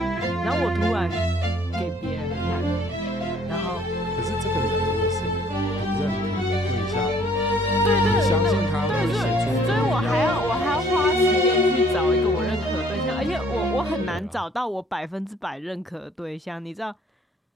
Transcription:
0.00 0.12 C2 medium
0.00 0.21 E4 medium
0.21 1.01 F2 medium
0.21 0.31 A3 medium
0.21 1.12 F4 medium
0.21 0.29 C5 medium
0.21 0.29 F5 medium
0.51 0.60 A3 medium
0.51 0.59 C5 medium
0.51 0.59 F5 soft
0.80 0.90 A3 medium
0.80 0.88 C5 soft
0.80 0.90 F5 medium
1.10 1.92 F2 medium
1.10 1.21 A3 medium
1.10 1.39 E5 medium
1.10 1.20 F5 medium
1.41 1.51 A3 medium
1.41 1.72 D5 medium
1.41 1.50 F5 medium
1.72 1.82 A3 medium
1.72 2.01 C5 medium
1.72 1.80 F5 soft
2.02 2.87 F1 medium
2.02 2.87 F2 medium
2.02 2.12 C4 medium
2.02 2.10 C5 medium
2.02 2.16 C5 soft
2.17 2.32 A4 soft
2.31 2.62 F4 medium
2.31 2.46 C5 soft
2.31 2.61 F5 medium
2.47 2.62 A4 soft
2.60 2.70 D4 medium
2.60 2.75 C5 soft
2.60 2.90 D5 medium
2.76 2.91 A4 soft
2.90 3.78 E1 medium
2.90 3.78 E2 medium
2.90 3.20 E4 medium
2.90 3.20 E5 medium
2.90 3.04 E5 soft
3.05 3.20 C5 soft
3.20 3.30 F4 medium
3.20 3.35 E5 soft
3.20 3.28 F5 medium
3.35 3.49 C5 soft
3.50 3.78 G4 medium
3.50 3.63 E5 soft
3.50 3.78 G5 medium
3.65 3.79 C5 soft
3.78 5.47 F1 medium
3.78 5.48 F2 medium
3.78 3.92 A4 soft
3.78 5.48 A4 medium
3.78 5.51 A5 medium
3.94 4.08 C5 soft
4.09 4.23 A4 soft
4.23 4.37 C5 soft
4.38 4.50 A4 soft
4.52 4.65 C5 soft
4.66 4.80 A4 soft
4.81 4.94 C5 soft
4.95 5.08 A4 soft
5.09 5.22 C5 soft
5.24 5.37 A4 soft
5.37 5.51 C5 soft
5.51 6.35 G1 medium
5.51 6.36 G2 medium
5.51 5.79 D4 medium
5.51 5.65 G4 soft
5.51 5.80 D5 medium
5.66 5.80 A#4 soft
5.78 5.93 G4 soft
5.78 6.09 G4 medium
5.78 6.08 G5 medium
5.94 6.08 A#4 soft
6.08 6.37 E4 medium
6.08 6.21 G4 soft
6.08 6.16 E5 medium
6.22 6.37 A#4 soft
6.36 7.22 F#1 medium
6.36 7.23 F#2 medium
6.36 6.66 F#4 medium
6.36 6.50 F#5 medium
6.36 6.65 F#5 medium
6.51 6.66 D5 soft
6.64 6.94 G4 medium
6.64 6.80 F#5 soft
6.64 6.72 G5 medium
6.78 6.93 D5 soft
6.93 7.22 A4 medium
6.93 7.07 F#5 soft
6.93 7.01 A5 medium
7.08 7.23 D5 soft
7.22 8.94 G1 medium
7.22 8.94 G2 medium
7.22 7.35 A#4 medium
7.22 8.94 A#4 loud
7.22 8.90 A#5 medium
7.36 7.51 D5 soft
7.51 7.65 A#4 soft
7.65 7.79 D5 soft
7.79 7.93 A#4 soft
7.93 8.08 D5 soft
8.08 8.22 A#4 soft
8.22 8.37 D5 soft
8.36 8.50 A#4 soft
8.51 8.66 D5 medium
8.66 8.80 A#4 soft
8.79 8.94 D5 soft
8.93 10.60 A#1 medium
8.93 10.60 A#2 medium
8.93 9.22 C#4 medium
8.93 9.07 A#4 medium
8.93 9.02 C#5 medium
9.08 9.22 C#5 soft
9.22 9.31 F4 medium
9.22 9.36 A#4 soft
9.22 9.50 F5 medium
9.34 9.50 C#5 medium
9.50 9.78 C4 medium
9.50 9.63 A#4 medium
9.50 9.78 C5 medium
9.64 9.78 C#5 soft
9.78 10.07 C#4 medium
9.78 9.92 A#4 medium
9.78 9.87 C#5 medium
9.91 10.06 C#5 soft
10.06 10.35 D#4 medium
10.06 10.19 A#4 medium
10.06 10.34 D#5 medium
10.20 10.35 C#5 soft
10.34 10.63 F4 medium
10.34 10.48 A#4 soft
10.34 10.63 F5 medium
10.48 10.63 C#5 soft
10.62 13.19 D#2 medium
10.62 13.20 D#2 medium
10.62 12.32 F#4 loud
10.62 10.76 D#5 soft
10.62 12.36 F#5 medium
10.76 10.91 C5 soft
10.90 11.05 D#5 soft
11.04 11.20 C5 soft
11.19 11.33 D#5 soft
11.34 11.49 C5 soft
11.48 11.63 D#5 soft
11.61 11.77 C5 soft
11.76 11.90 D#5 soft
11.91 12.06 C5 soft
12.06 12.21 D#5 soft
12.20 12.35 C5 soft
12.34 12.65 A3 medium
12.34 12.43 A4 medium
12.34 12.48 D#5 soft
12.48 12.64 F5 soft
12.62 12.93 D#4 medium
12.62 12.78 D#5 soft
12.62 12.93 D#5 medium
12.78 12.93 F5 soft
12.93 13.23 C4 medium
12.93 13.24 C5 medium
12.93 13.07 D#5 soft
13.08 13.23 F5 soft
13.23 14.13 C#2 medium
13.23 14.14 C#2 medium
13.23 13.32 C#4 medium
13.23 13.37 C#5 soft
13.23 13.53 C#5 medium
13.39 13.53 A#4 soft
13.53 13.82 F4 medium
13.53 13.68 C#5 soft
13.53 13.84 F5 medium
13.69 13.83 A#4 soft
13.83 14.13 D#4 medium
13.83 13.98 C#5 soft
13.83 13.92 D#5 soft
13.99 14.14 A#4 soft
14.13 14.19 F1 soft
14.13 14.19 F2 soft
14.13 14.19 F4 medium
14.13 14.19 C#5 soft
14.13 14.19 F5 medium

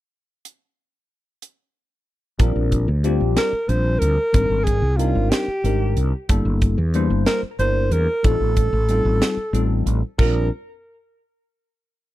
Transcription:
0.45 closed hi-hat medium
1.42 closed hi-hat soft
2.39 2.55 A#1 medium
2.39 2.86 G3 medium
2.39 2.86 C4 medium
2.39 2.86 D4 medium
2.39 2.86 F4 medium
2.39 2.87 A#4 medium
2.39 kick loud
2.39 closed hi-hat medium
2.56 2.86 A#1 medium
2.72 kick medium
2.72 closed hi-hat medium
2.88 3.18 D2 medium
3.04 3.51 G3 medium
3.04 3.51 C4 medium
3.04 3.51 D4 medium
3.04 3.52 F4 medium
3.04 3.52 G4 medium
3.04 closed hi-hat medium
3.20 3.36 A#1 medium
3.37 3.70 A#4 medium
3.37 snare loud
3.37 closed hi-hat medium
3.53 muted fretless electric bass stroke soft
3.68 3.99 A#1 medium
3.68 4.15 G3 medium
3.68 4.16 C4 soft
3.68 4.16 D4 medium
3.68 4.16 F4 medium
3.68 4.00 C5 medium
3.68 4.16 C5 medium
3.68 closed hi-hat medium
3.99 4.17 D2 medium
3.99 4.65 A#4 medium
3.99 closed hi-hat medium
4.33 4.49 G#1 medium
4.33 4.81 G3 medium
4.33 4.81 C4 medium
4.33 4.81 D4 medium
4.33 4.81 D#4 medium
4.33 4.81 A#4 medium
4.33 kick loud
4.33 closed hi-hat medium
4.50 4.81 G#1 medium
4.64 4.98 G#4 medium
4.64 kick medium
4.64 closed hi-hat medium
4.82 5.13 C2 medium
4.97 5.46 G3 medium
4.97 5.46 C4 medium
4.97 5.46 D4 medium
4.97 5.46 D#4 medium
4.97 5.32 F4 medium
4.97 5.47 A#4 medium
4.97 closed hi-hat medium
5.15 5.31 G#1 medium
5.30 6.04 G4 medium
5.30 snare loud
5.30 closed hi-hat medium
5.48 muted fretless electric bass stroke soft
5.64 5.95 G#1 medium
5.64 6.11 G3 medium
5.64 6.11 C4 medium
5.64 6.11 D4 medium
5.64 6.12 D#4 medium
5.64 6.12 A#4 medium
5.64 closed hi-hat medium
5.97 6.12 C2 medium
5.97 closed hi-hat medium
6.29 6.45 G1 medium
6.29 6.76 G3 medium
6.29 6.76 A#3 medium
6.29 6.76 D4 medium
6.29 6.76 E4 medium
6.29 6.77 A4 medium
6.29 kick loud
6.29 closed hi-hat medium
6.45 6.76 G1 medium
6.62 kick medium
6.62 closed hi-hat medium
6.78 7.08 E2 medium
6.94 7.41 G3 medium
6.94 7.41 A#3 medium
6.94 7.42 D4 medium
6.94 7.42 E4 medium
6.94 7.42 C5 medium
6.94 closed hi-hat medium
7.10 7.26 G1 medium
7.26 7.41 A#4 medium
7.26 snare medium
7.26 closed hi-hat medium
7.43 muted fretless electric bass stroke soft
7.59 7.89 G1 medium
7.59 8.06 G3 medium
7.59 8.06 A#3 medium
7.59 8.06 D4 medium
7.59 8.07 E4 medium
7.59 8.07 A#4 medium
7.59 7.94 C5 medium
7.59 closed hi-hat medium
7.91 8.06 E2 medium
7.91 8.26 A#4 medium
7.91 closed hi-hat medium
8.23 8.39 A1 medium
8.23 8.70 G3 medium
8.23 8.71 C4 medium
8.23 8.71 D#4 medium
8.23 8.71 F4 medium
8.23 9.87 A4 medium
8.23 8.71 A4 medium
8.23 kick loud
8.23 closed hi-hat medium
8.40 8.71 A1 medium
8.56 kick medium
8.56 closed hi-hat medium
8.73 9.03 A1 medium
8.89 9.36 G3 medium
8.89 9.36 C4 medium
8.89 9.36 D#4 medium
8.89 9.37 F4 medium
8.89 9.37 A4 medium
8.89 closed hi-hat medium
9.05 9.20 A1 medium
9.22 snare loud
9.22 closed hi-hat medium
9.37 muted fretless electric bass stroke soft
9.53 9.84 A1 medium
9.53 10.00 G3 medium
9.53 10.00 C4 medium
9.53 10.00 D#4 medium
9.53 10.01 F4 medium
9.53 10.01 A4 medium
9.53 closed hi-hat medium
9.86 10.01 A1 medium
9.86 closed hi-hat medium
10.18 10.49 A#1 medium
10.18 10.49 G3 medium
10.18 10.49 C4 medium
10.18 10.49 D4 medium
10.18 10.49 F4 medium
10.18 10.49 A#4 medium
10.18 kick loud
10.18 crash medium

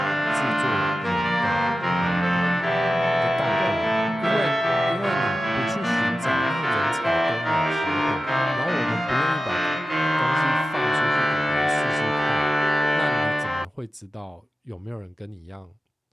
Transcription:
0.00 0.90 D4 medium
0.00 0.13 F5 medium
0.24 0.49 A1 medium
0.24 0.49 A2 medium
0.24 0.93 F4 medium
0.64 0.89 G1 medium
0.64 0.89 G2 medium
1.03 1.28 A#1 medium
1.03 1.28 A#2 medium
1.03 1.72 A#3 medium
1.03 1.21 A#4 medium
1.23 1.41 D5 medium
1.42 1.67 G1 medium
1.42 1.68 G2 medium
1.42 1.68 C5 medium
1.82 2.51 F1 medium
1.82 2.51 F2 medium
1.82 2.00 C4 medium
1.82 2.07 A#4 medium
2.02 2.20 D4 medium
2.22 2.40 C4 medium
2.22 2.47 A4 medium
2.42 2.60 D4 medium
2.61 3.31 E1 medium
2.61 3.31 E2 medium
2.61 4.00 E4 medium
2.61 2.87 G4 medium
3.01 3.27 A4 medium
3.42 3.68 G1 medium
3.42 3.68 G2 medium
3.42 3.68 A#4 medium
3.82 4.07 A1 medium
3.82 4.07 A2 medium
3.82 4.07 A4 medium
4.22 4.48 C#2 medium
4.22 4.48 C#3 medium
4.22 4.40 G4 medium
4.22 4.92 E5 medium
4.43 4.61 A4 medium
4.62 4.87 E1 medium
4.62 4.88 E2 medium
4.62 4.88 G4 medium
5.02 5.28 G1 medium
5.02 5.28 G2 medium
5.02 5.27 F4 medium
5.02 5.72 C#5 medium
5.42 5.67 A1 medium
5.42 5.68 A2 medium
5.42 5.67 E4 medium
5.83 6.08 A#1 medium
5.83 6.08 A#2 medium
5.83 6.08 D4 medium
5.83 6.08 D5 medium
6.23 6.48 C2 medium
6.23 6.48 C3 medium
6.23 6.48 E4 medium
6.23 6.40 C5 medium
6.42 6.60 A#4 medium
6.62 6.88 D2 medium
6.62 6.88 D3 medium
6.62 6.88 F4 medium
6.62 6.80 A4 medium
6.82 7.00 A#4 medium
7.03 7.28 E2 medium
7.03 7.28 E3 medium
7.03 7.28 E4 medium
7.03 7.21 C5 medium
7.23 7.41 D5 medium
7.44 7.69 D#2 medium
7.44 7.69 D#3 medium
7.44 7.62 D#4 medium
7.44 8.14 A#4 medium
7.65 7.82 G4 medium
7.85 8.10 D2 medium
7.85 8.10 D3 medium
7.85 8.10 F4 medium
8.26 8.51 C2 medium
8.26 8.51 C3 medium
8.26 8.51 D#4 medium
8.26 8.43 C5 medium
8.46 8.63 D5 medium
8.66 8.92 A#1 medium
8.66 8.92 A#2 medium
8.66 8.92 D4 medium
8.66 8.84 D#5 medium
8.87 9.04 F5 medium
9.07 9.32 C2 medium
9.07 9.32 C3 medium
9.07 9.32 C4 medium
9.07 9.78 D#5 medium
9.48 9.73 F2 medium
9.48 9.74 F3 medium
9.48 9.74 D4 medium
9.88 10.61 D#2 medium
9.88 10.61 D#3 medium
9.88 10.15 D#4 medium
9.88 10.61 C5 medium
10.31 10.57 D4 medium
10.72 13.23 D2 medium
10.72 13.23 D3 medium
10.72 10.98 F#4 medium
10.72 13.23 D5 medium
11.14 11.32 G4 medium
11.34 11.53 A4 medium
11.55 11.74 F#4 medium
11.76 11.94 G4 medium
11.97 12.15 A4 medium
12.18 12.36 G4 medium
12.38 12.57 F#4 medium
12.59 12.78 G4 medium
12.81 12.99 A4 medium
13.01 13.19 F#4 medium
13.21 13.39 D4 medium
13.43 13.61 C4 medium

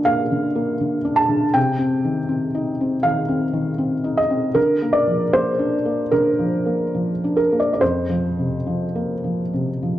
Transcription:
0.00 1.58 A#2 medium
0.00 0.32 D3 soft
0.00 0.06 A#3 soft
0.00 1.05 D4 soft
0.00 1.58 D5 medium
0.05 0.46 A#3 soft
0.05 1.18 F5 medium
0.32 0.72 D3 soft
0.55 0.96 A#3 soft
0.81 1.21 D3 soft
1.05 1.45 D4 soft
1.16 1.54 A5 medium
1.29 1.55 D3 soft
1.54 3.00 C3 medium
1.54 3.04 G5 medium
1.78 2.19 C4 soft
2.05 2.45 D#3 soft
2.29 2.69 C4 soft
2.55 2.94 D#4 soft
2.81 3.20 C4 soft
3.03 3.44 D#3 soft
3.03 4.16 F5 medium
3.28 3.68 C4 soft
3.53 3.94 D#3 soft
3.78 4.19 C4 soft
4.04 4.45 D#4 soft
4.17 4.56 D#5 medium
4.30 4.56 C4 soft
4.55 6.08 D3 soft
4.55 4.94 A#4 medium
4.82 5.24 A#3 soft
4.93 5.33 D5 medium
5.07 5.49 F3 soft
5.33 5.75 A#3 soft
5.33 6.12 C5 medium
5.59 6.01 D4 soft
5.85 6.28 A#3 soft
6.11 7.76 D3 soft
6.11 7.35 A#4 medium
6.39 6.83 F3 soft
6.66 7.11 A#3 soft
6.95 7.40 F3 soft
7.24 7.70 D4 soft
7.37 7.58 A#4 medium
7.52 7.81 A#3 soft
7.60 7.72 D5 medium
7.73 7.81 D5 soft
7.81 9.49 F2 soft
7.81 9.99 C5 medium
8.10 8.55 F3 soft
8.39 8.84 C3 soft
8.67 9.12 F3 soft
8.95 9.41 A#3 soft
9.24 9.70 F3 soft
9.53 9.99 C3 soft
9.83 9.99 F3 soft

